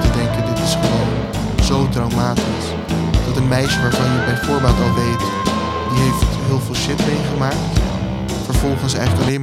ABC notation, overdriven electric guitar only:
X:1
M:4/4
L:1/8
Q:"Swing" 1/4=78
K:Am
V:1 name="Overdriven electric guitar" clef=bass
[A,,E,] [A,,E,] [A,,E,] [A,,E,] [A,,^F,] [A,,F,] [A,,E,] [A,,E,] | [A,,E,] [A,,E,] [A,,E,] [A,,E,] [A,,^F,] [A,,F,] [A,,E,] [A,,E,] | [A,,E,] [A,,E,] [A,,E,] [A,,E,] [A,,^F,] [A,,F,] [A,,E,] [A,,E,] |]